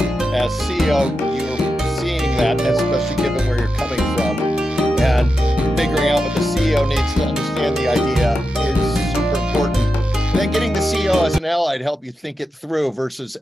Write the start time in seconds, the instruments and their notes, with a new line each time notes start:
Already playing: upright bass A#1
0.00 nylon-string guitar F3 G#3 D4 F4, cuban tres G#4, high bongo, high conga
0.19 upright bass G#1, nylon-string guitar G#3 D4 F4, cuban tres C5, high bongo, high conga, short guiro
0.39 muted nylon-string guitar stroke, high bongo, high conga, long guiro
0.59 upright bass D2, nylon-string guitar C4 D#4 G#4, cuban tres G#4, high conga
0.79 upright bass D#2, nylon-string guitar D#3 G#3 C4 D#4 G#4, cuban tres C4, high bongo, low bongo, high conga, short guiro
0.99 high bongo, high conga, short guiro
1.18 nylon-string guitar D#3 A#3 D#4 G4, high bongo, high conga, long guiro
1.40 cuban tres A#4, high conga
1.58 nylon-string guitar D#3 A#3 D#4 G4, high bongo, high conga, short guiro
1.79 upright bass C2, nylon-string guitar A#3 D#4 G4, cuban tres D#4, high conga, short guiro
1.98 muted nylon-string guitar stroke, high bongo, high conga, long guiro
2.19 nylon-string guitar A#3 C4 G4, cuban tres G4, high conga
2.38 upright bass A#1, nylon-string guitar C3 D#3 A#3 C4 G4, high bongo, low bongo, high conga, short guiro
2.59 cuban tres D5, high conga, short guiro
2.78 nylon-string guitar F3 G#3 D4 F4, cuban tres D4, high bongo, high conga, long guiro
2.98 high bongo, high conga
3.18 nylon-string guitar F3 G#3 D4 F4, cuban tres G#4, high bongo, high conga, short guiro
3.38 upright bass G#1, nylon-string guitar G#3 D4 F4, cuban tres C5, high bongo, high conga, short guiro
3.58 muted nylon-string guitar stroke, high bongo, high conga, long guiro
3.78 upright bass D2, nylon-string guitar C4 D#4 G#4, cuban tres G#4, high conga
3.98 upright bass D#2, nylon-string guitar D#3 G#3 C4 D#4 G#4, cuban tres C4, high bongo, high conga, short guiro
4.18 cuban tres G4, low bongo, high conga, short guiro
4.38 nylon-string guitar D#3 A#3 D#4 G4, high bongo, high conga, long guiro
4.58 cuban tres G4, high bongo, high conga
4.78 nylon-string guitar D#3 A#3 D#4 G4, cuban tres D#5, high bongo, high conga, short guiro
4.97 upright bass C2, nylon-string guitar A#3 D#4 G4, cuban tres A#4, high conga, low conga, short guiro
5.18 muted nylon-string guitar stroke, high bongo, high conga, low conga, long guiro
5.37 nylon-string guitar A#3 C4 G4, cuban tres D#5, high bongo, high conga
5.57 upright bass A#1, nylon-string guitar C3 D#3 A#3 C4 G4, high bongo, low bongo, high conga, short guiro
5.77 cuban tres F4, high bongo, high conga, short guiro
5.97 nylon-string guitar F3 G#3 D4 F4, cuban tres D4, high bongo, high conga, long guiro
6.17 cuban tres F4, high bongo, high conga
6.36 nylon-string guitar F3 G#3 D4 F4, high bongo, high conga, short guiro
6.56 upright bass G#1, nylon-string guitar G#3 D4 F4, cuban tres C5, high conga, short guiro
6.76 muted nylon-string guitar stroke, high bongo, high conga, long guiro
6.96 upright bass D2, nylon-string guitar C4 D#4 G#4, cuban tres G#4, high bongo, high conga
7.16 upright bass D#2, nylon-string guitar D#3 G#3 C4 D#4 G#4, high bongo, low bongo, high conga, short guiro
7.36 cuban tres D#4, high bongo, short guiro
7.56 nylon-string guitar D#3 A#3 D#4 G4, high bongo, high conga, long guiro
7.76 cuban tres G4, high bongo, high conga
7.95 nylon-string guitar D#3 A#3 D#4 G4, cuban tres D#5, high bongo, high conga, short guiro
8.15 upright bass C2, nylon-string guitar A#3 D#4 G4, cuban tres A#4, high conga, low conga, short guiro
8.35 muted nylon-string guitar stroke, high bongo, high conga, long guiro
8.55 nylon-string guitar A#3 C4 G4, cuban tres D#5, high bongo, high conga
8.75 upright bass A#1, nylon-string guitar C3 D#3 A#3 C4 G4, high bongo, low bongo, high conga, short guiro
8.95 cuban tres F4, high bongo, high conga, short guiro
9.14 nylon-string guitar F3 G#3 D4 F4, cuban tres D4, high bongo, high conga, long guiro
9.35 cuban tres F4, high bongo, high conga
9.54 nylon-string guitar F3 G#3 D4 F4, high bongo, high conga, short guiro
9.74 upright bass G#1, nylon-string guitar G#3 D4 F4, cuban tres C5, high conga, short guiro
9.94 muted nylon-string guitar stroke, high bongo, high conga, long guiro
10.14 nylon-string guitar C4 D#4 G#4, cuban tres G#4, high bongo, high conga
10.33 upright bass D#2, nylon-string guitar D#3 G#3 C4 D#4 G#4, high bongo, low bongo, high conga, short guiro
10.54 cuban tres D#4, high bongo, short guiro
10.73 nylon-string guitar D#3 A#3 D#4 G4, high bongo, high conga, long guiro
10.94 cuban tres G4, high bongo, high conga
11.13 nylon-string guitar D#3 A#3 D#4 G4, cuban tres D#5, high bongo, high conga, short guiro
11.33 upright bass C2, nylon-string guitar D#4 G4, cuban tres A#4, high conga, low conga, short guiro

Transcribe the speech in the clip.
as CEO, you're seeing that, especially given where you're coming from. And figuring out what the CEO needs to understand the idea is super important. And then getting the CEO as an ally to help you think it through versus